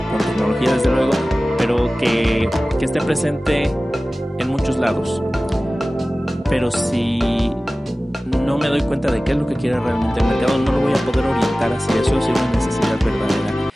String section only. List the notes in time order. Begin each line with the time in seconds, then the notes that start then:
Already playing: D4 F4 A4
0.38 D4 F4 B4
0.86 E4 G4 C5
1.13 D4 E4 A#4
9.74 D4 E4 A4
10.22 A#3 G4
10.68 F4 G4 C5
11.15 F4 G4 A#4
11.62 G4
11.91 G4
12.08 C4 E4 A4
12.55 C4 E4 A4
13.01 C4 E4 G4
13.49 C4 E4 G4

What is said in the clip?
con tecnología desde luego, pero que, que esté presente en muchos lados. Pero si no me doy cuenta de qué es lo que quiere realmente el mercado, no lo voy a poder orientar hacia eso, hacia una necesidad verdadera.